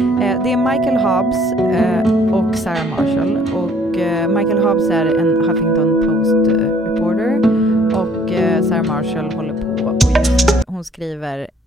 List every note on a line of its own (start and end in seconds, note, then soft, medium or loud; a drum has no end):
0.00 2.53 B3 medium
0.00 3.53 B3 medium
0.00 4.25 F#4 medium
0.00 2.51 C#5 medium
0.00 3.63 E5 medium
0.40 cabasa medium
0.87 cabasa medium
1.34 cabasa medium
1.58 2.03 F#3 medium
1.77 2.03 A3 soft
1.77 cabasa medium
2.05 2.50 A3 medium
2.28 cabasa medium
2.52 10.02 A3 medium
2.75 10.62 E4 medium
2.75 cabasa medium
2.98 3.43 C#4 medium
3.09 10.62 C#5 medium
3.21 cabasa medium
3.29 10.62 B4 medium
3.68 cabasa medium
4.15 cabasa medium
4.62 cabasa medium
5.09 cabasa medium
5.56 cabasa medium
6.03 cabasa medium
6.49 cabasa medium
6.96 cabasa medium
7.43 7.89 A3 medium
7.43 cabasa medium
7.90 cabasa medium
8.37 8.82 F#3 medium
8.37 cabasa medium
8.84 cabasa medium
9.31 cabasa medium
9.78 cabasa medium
10.01 10.62 B1 loud
10.01 10.62 B3 medium
10.01 10.47 B3 medium
10.01 kick loud
10.01 shaker medium
10.15 low woodblock medium
10.25 cabasa medium
10.30 10.62 F#5 medium
10.39 10.62 F#4 medium
10.39 shaker medium
10.48 cross-stick loud
10.48 shaker medium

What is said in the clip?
Eh, det är Michael Hobbs eh, och Sarah Marshall. Och eh, Michael Hobbs är en Huffington Post eh, reporter. Mm. Och eh, Sarah Marshall håller på och just nu, hon skriver